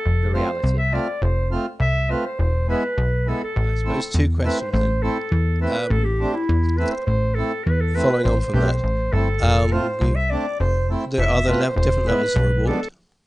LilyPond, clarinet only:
\new Staff \with { instrumentName = "Clarinet" } { \time 2/4 \key a \minor \tempo 4 = 102 a'8 c''8. e''16 d''8 | c''8 r8 e''8 b'16 c''16 | c''8 b'4 a'16 a'16~ | a'4~ a'16 r16 b'16 c''16 |
c''8 a'4 b'8 | a'16 g'8 e'8. b'16 c''16 | c''8 a'8 b'16 a'16 b'8 | c''16 c''16 b'16 c''8. a'8~ |
a'8 c''8. e''16 d''8 | c''8 r8 e''8 b'16 c''16 | c''8 b'4 a'16 a'16 | }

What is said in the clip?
the reality of hell. I suppose two questions then. Um, following on from that, um, we there are there lev- different levels of reward